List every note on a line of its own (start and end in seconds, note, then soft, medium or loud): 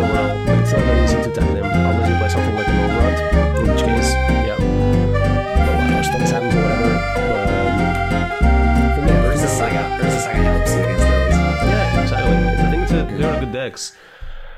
0.00 0.14 C4 soft
0.00 0.14 D#4 medium
0.00 0.78 G#4 medium
0.00 0.13 G#4 medium
0.00 0.31 F5 loud
0.13 0.40 G#1 medium
0.13 0.24 F3 medium
0.13 0.25 C4 medium
0.13 0.25 D#4 medium
0.13 0.25 G#4 medium
0.45 0.72 A#1 medium
0.45 0.57 F3 medium
0.45 0.57 C4 medium
0.45 0.57 D#4 medium
0.45 0.57 G#4 medium
0.45 0.64 D5 medium
0.66 1.25 D#5 medium
0.77 1.02 C2 loud
0.77 0.96 C3 medium
0.77 0.96 G3 medium
0.77 0.96 A#3 medium
0.77 0.96 D#4 medium
0.77 0.96 G4 medium
0.77 1.09 C5 medium
0.97 1.09 A#3 soft
0.97 1.09 D#4 soft
0.97 1.09 G4 medium
1.08 1.36 D2 medium
1.08 1.20 C3 medium
1.08 1.20 G3 medium
1.08 1.20 A#3 medium
1.08 1.20 D#4 medium
1.08 1.21 G4 medium
1.08 1.59 A#4 medium
1.40 1.67 D#2 medium
1.40 1.51 C3 medium
1.40 1.51 G3 medium
1.40 1.52 A#3 medium
1.40 1.52 D#4 medium
1.40 1.52 G4 medium
1.62 1.98 F5 medium
1.72 2.49 F2 medium
1.72 1.92 F3 medium
1.72 1.91 C4 medium
1.72 1.91 D#4 medium
1.72 3.60 G#4 medium
1.72 1.90 G#4 medium
1.91 2.04 C4 soft
1.91 2.04 D#4 soft
1.91 2.04 G#4 medium
2.00 2.05 F5 medium
2.05 2.15 F3 medium
2.05 2.16 C4 medium
2.05 2.16 D#4 medium
2.05 2.16 G#4 medium
2.05 2.35 G5 loud
2.37 2.47 F3 medium
2.37 2.47 C4 medium
2.37 2.48 D#4 medium
2.37 2.48 G#4 medium
2.37 2.46 G#5 loud
2.56 2.86 G5 loud
2.67 2.93 C2 medium
2.67 2.86 F3 medium
2.67 2.87 C4 medium
2.67 2.86 D#4 medium
2.67 2.86 G#4 medium
2.87 3.00 C4 soft
2.87 3.00 D#4 medium
2.87 3.00 G#4 soft
2.87 3.00 F5 medium
2.99 3.27 D#2 medium
2.99 3.11 F3 medium
2.99 3.11 C4 medium
2.99 3.11 D#4 medium
2.99 3.12 G#4 medium
2.99 3.34 D#5 medium
3.31 3.59 D2 medium
3.31 3.43 F3 medium
3.31 3.43 C4 medium
3.31 3.43 D#4 medium
3.31 3.43 G#4 medium
3.31 3.51 D5 medium
3.53 3.65 C5 medium
3.63 4.40 C2 medium
3.63 3.83 C3 medium
3.63 3.83 G3 medium
3.63 3.83 A#3 medium
3.63 3.83 D#4 medium
3.63 3.83 G4 medium
3.63 3.97 A#4 loud
3.63 3.85 D#5 medium
3.84 3.96 A#3 soft
3.84 3.96 D#4 medium
3.84 3.96 G4 medium
3.84 4.45 G5 loud
3.95 4.07 C3 medium
3.95 4.07 G3 medium
3.95 4.07 A#3 medium
3.95 4.08 D#4 medium
3.95 4.08 G4 medium
3.95 4.61 C5 medium
4.28 4.39 C3 medium
4.28 4.39 G3 medium
4.28 4.39 A#3 medium
4.28 4.39 D#4 medium
4.28 4.39 G4 medium
4.59 5.36 G1 medium
4.59 4.79 D3 medium
4.59 4.78 F3 medium
4.59 4.79 B3 medium
4.59 4.79 D4 medium
4.59 4.79 G4 medium
4.59 5.22 B4 loud
4.80 4.92 B3 soft
4.80 4.92 D4 soft
4.80 4.92 G4 medium
4.93 5.03 D3 medium
4.93 5.03 F3 medium
4.93 5.03 B3 medium
4.93 5.03 D4 medium
4.93 5.03 G4 medium
5.13 5.45 D5 medium
5.23 5.35 D3 medium
5.23 5.35 F3 medium
5.23 5.35 B3 medium
5.23 5.35 D4 medium
5.23 6.15 G4 loud
5.23 5.35 G4 medium
5.46 5.56 D#5 medium
5.55 6.32 D2 medium
5.55 5.74 D3 medium
5.55 5.74 F3 medium
5.55 5.74 B3 medium
5.55 5.75 D4 medium
5.55 5.74 G4 medium
5.55 5.75 F5 medium
5.76 5.87 B3 soft
5.76 5.88 D4 medium
5.76 5.87 G4 medium
5.76 6.09 G5 loud
5.88 5.98 D3 medium
5.88 5.99 F3 medium
5.88 5.99 B3 medium
5.88 5.99 D4 medium
5.88 5.99 G4 medium
6.10 6.38 G#5 loud
6.18 6.30 D3 medium
6.18 6.30 F3 medium
6.18 6.30 B3 medium
6.18 6.30 D4 medium
6.18 6.31 G4 medium
6.18 6.52 B4 loud
6.41 6.53 G5 medium
6.50 7.27 G1 medium
6.50 6.69 D3 medium
6.50 6.69 F3 medium
6.50 6.70 B3 medium
6.50 6.70 D4 medium
6.50 6.69 G4 medium
6.50 7.16 D5 loud
6.55 9.04 F5 medium
6.70 6.83 B3 soft
6.70 6.83 D4 medium
6.70 6.82 G4 medium
6.84 6.94 D3 medium
6.84 6.95 F3 medium
6.84 6.94 B3 medium
6.84 6.95 D4 medium
6.84 6.95 G4 medium
7.15 7.26 D3 medium
7.15 7.26 F3 medium
7.15 7.26 B3 medium
7.15 7.27 D4 medium
7.15 7.27 G4 medium
7.15 7.36 B4 loud
7.35 7.47 G4 loud
7.45 8.22 F1 medium
7.45 7.65 F3 medium
7.45 7.65 C4 medium
7.45 7.65 D#4 medium
7.45 7.81 F4 medium
7.45 7.64 G#4 medium
7.66 7.77 C4 soft
7.66 7.78 D#4 medium
7.66 7.77 G#4 medium
7.78 7.89 F3 medium
7.78 7.89 C4 medium
7.78 7.90 D#4 medium
7.78 8.12 G4 medium
7.78 7.89 G#4 medium
8.10 8.21 F3 medium
8.10 8.21 C4 medium
8.10 8.22 D#4 medium
8.10 8.32 F4 medium
8.10 8.22 G#4 medium
8.30 8.43 G#4 loud
8.41 8.92 C2 medium
8.41 8.61 C3 medium
8.41 8.61 G3 medium
8.41 8.61 A#3 medium
8.41 8.61 D#4 medium
8.41 8.61 G4 medium
8.41 9.08 G4 medium
8.63 8.75 A#3 soft
8.63 8.75 D#4 medium
8.63 8.74 G4 medium
8.75 8.85 C3 medium
8.75 8.86 G3 medium
8.75 8.86 A#3 medium
8.75 8.86 D#4 medium
8.75 8.86 G4 medium
9.02 9.31 G1 medium
9.02 9.07 C#5 medium
9.07 9.18 D3 medium
9.07 9.18 F3 medium
9.07 9.18 B3 medium
9.07 9.18 D4 medium
9.07 9.38 F4 medium
9.07 9.18 G4 medium
9.07 9.40 D5 medium
9.38 10.14 G#1 medium
9.38 9.58 D#3 medium
9.38 9.59 G3 medium
9.38 9.59 C4 medium
9.38 9.59 D#4 medium
9.38 10.35 G4 medium
9.38 9.59 G#4 medium
9.38 9.57 D#5 medium
9.58 9.88 F5 medium
9.70 9.81 D#3 medium
9.70 9.81 G3 medium
9.70 9.81 C4 medium
9.70 9.81 D#4 medium
9.70 9.81 G#4 medium
9.90 10.02 G5 medium
10.02 10.13 D#3 medium
10.02 10.13 G3 medium
10.02 10.13 C4 medium
10.02 10.13 D#4 medium
10.02 10.14 G#4 medium
10.02 10.35 F5 medium
10.33 10.59 F1 medium
10.33 10.54 F3 medium
10.33 10.55 C4 medium
10.33 10.55 D#4 medium
10.33 10.67 G#4 medium
10.33 10.55 G#4 medium
10.33 10.95 D#5 medium
10.65 10.93 A#1 medium
10.65 10.76 F3 medium
10.65 10.77 C4 medium
10.65 10.77 D#4 medium
10.65 10.77 G#4 medium
10.65 10.85 A#4 medium
10.83 11.29 C5 loud
10.97 11.25 C2 medium
10.97 11.09 F3 medium
10.97 11.09 C4 medium
10.97 11.09 D#4 medium
10.97 11.09 G#4 medium
10.97 11.32 D#5 loud
11.29 11.55 D2 medium
11.29 11.50 D3 medium
11.29 11.50 F3 medium
11.29 11.50 C4 medium
11.29 11.50 D4 medium
11.29 11.51 G#4 medium
11.29 12.27 D5 loud
11.29 11.64 F5 medium
11.61 11.88 A#1 medium
11.61 11.72 D3 medium
11.61 11.73 F3 medium
11.61 11.73 C4 medium
11.61 11.73 D4 medium
11.61 11.73 G#4 medium
11.66 11.83 G5 loud
11.84 11.95 G#5 medium
11.93 12.20 G#1 medium
11.93 12.04 D3 medium
11.93 12.04 F3 medium
11.93 12.05 C4 medium
11.93 12.05 D4 medium
11.93 12.05 G#4 medium
11.93 12.04 F5 medium
12.15 12.87 G5 medium
12.24 13.01 G1 medium
12.24 12.46 D3 medium
12.24 12.46 F3 medium
12.24 12.46 B3 medium
12.24 12.46 D4 medium
12.24 12.46 G4 medium
12.24 12.59 B4 medium
12.57 12.68 D3 medium
12.57 12.69 F3 medium
12.57 12.69 B3 medium
12.57 12.69 D4 medium
12.57 12.76 G4 medium
12.57 12.69 G4 medium
12.77 12.90 G#4 medium
12.89 13.00 D3 medium
12.89 13.00 F3 medium
12.89 13.00 B3 medium
12.89 13.01 D4 medium
12.89 13.10 F4 medium
12.89 13.01 G4 medium
13.08 13.21 G#4 medium
13.20 13.39 C2 medium
13.20 13.37 C3 medium
13.20 13.37 G3 medium
13.20 13.37 A#3 medium
13.20 13.38 D#4 medium
13.20 13.39 G4 medium
13.20 13.38 G4 medium
13.20 13.40 D#5 medium